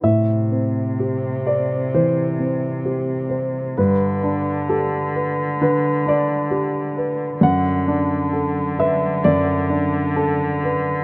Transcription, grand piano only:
\new Staff \with { instrumentName = "Grand piano" } { \time 4/4 \key a \dorian \tempo 4 = 65 << { e''4. d''8 c''2 | b'4 a'4 b'8 d''4 r8 | fis''4. e''8 d''4 a'4 | } \\ { a,8 c'8 g'8 c''8 e8 c'8 g'8 c''8 | g,8 d'8 g'8 b'8 d8 d'8 g'8 b'8 | fis,8 d'8 a'8 b'8 fis,8 d'4 b'8 | } >> }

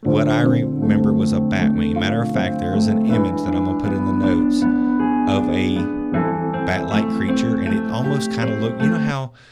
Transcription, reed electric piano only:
\new Staff \with { instrumentName = "Reed electric piano" } { \time 4/4 \key d \dorian \tempo 4 = 79 <a d' f' c''>1 | <gis d' e' b'>1 | <e, g c' e' a'>1 | }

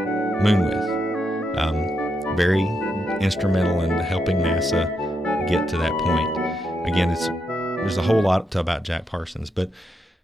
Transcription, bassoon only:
\new Staff \with { instrumentName = "Bassoon" } { \clef bass \time 6/8 \key a \mixolydian \tempo 4. = 73 a,2~ a,8 r8 | d,4. d,4. | cis,4. cis,4. | \key e \mixolydian d,4. dis,4. |
e,4. b,4. | }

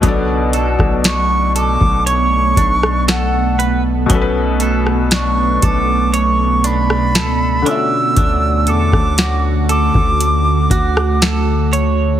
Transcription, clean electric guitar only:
\new Staff \with { instrumentName = "Clean electric guitar" } { \time 4/4 \key b \minor \tempo 4 = 59 b8 a'8 d'8 a'8 cis''8 d'8 a'8 b'16 r16 | b8 a'8 d'8 a'8 cis''8 d'8 a'8 d'8 | d'8 a'8 fis'8 a'4 fis'8 a'8 cis''8 | }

